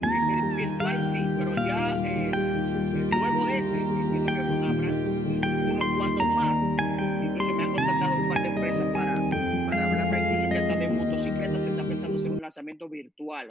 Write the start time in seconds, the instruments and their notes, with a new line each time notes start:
0.02 upright piano D#2, string section D#2 D#3 F4 G4, pedal steel guitar A#5
0.22 upright piano D#3
0.41 upright piano G3
0.57 upright piano D#3, pedal steel guitar G#5
0.80 upright piano G3, pedal steel guitar G5
0.98 upright piano D#3
1.18 upright piano G3
1.36 upright piano D#3
1.56 upright piano A#2, pedal steel guitar F5
1.76 upright piano D#3
1.95 upright piano G3
2.15 upright piano D#3
2.33 upright piano G3, pedal steel guitar G5
2.54 upright piano D#3
2.75 upright piano G3
2.93 upright piano D#3
3.12 upright piano A#1, pedal steel guitar A#5
3.31 upright piano D#3
3.50 upright piano G3
3.70 upright piano D#3
3.90 upright piano G3
4.09 upright piano D#3
4.28 upright piano G3, pedal steel guitar G5
4.49 upright piano D#3
4.67 upright piano A#2
4.87 upright piano D#3
5.06 upright piano G3
5.25 upright piano D#3
5.43 upright piano G3, pedal steel guitar G5
5.63 upright piano D#3
5.81 upright piano G3, pedal steel guitar C6
6.03 upright piano D#3
6.20 upright piano D#2, string section G3 C4, pedal steel guitar A#5
6.41 upright piano D#3
6.61 upright piano G3
6.79 upright piano D#3, pedal steel guitar G#5
6.99 upright piano G3, pedal steel guitar G5
7.20 upright piano D#3
7.39 upright piano G3, pedal steel guitar C6
7.58 upright piano D#3
7.77 upright piano C3, pedal steel guitar A#5
7.98 upright piano D#3
8.17 upright piano G3
8.36 upright piano D#3, pedal steel guitar G#5
8.55 upright piano G3, pedal steel guitar D#5
8.74 upright piano D#3
8.92 upright piano G3, pedal steel guitar G#5
9.13 upright piano D#3
9.32 upright piano F2, string section F2 F3 G#4, pedal steel guitar G5
9.53 upright piano F3
9.72 upright piano G#3, pedal steel guitar F5
9.91 upright piano F3
10.10 upright piano G#3, pedal steel guitar F5
10.31 upright piano F3
10.49 upright piano G#3, pedal steel guitar D#5
10.70 upright piano F3
10.88 string section D#2 D#3 F4 G4, upright piano D#2
11.08 upright piano D#3
11.27 upright piano G3
11.48 upright piano D#3
11.67 upright piano G3
11.87 upright piano D#3
12.07 upright piano G3
12.25 upright piano D#3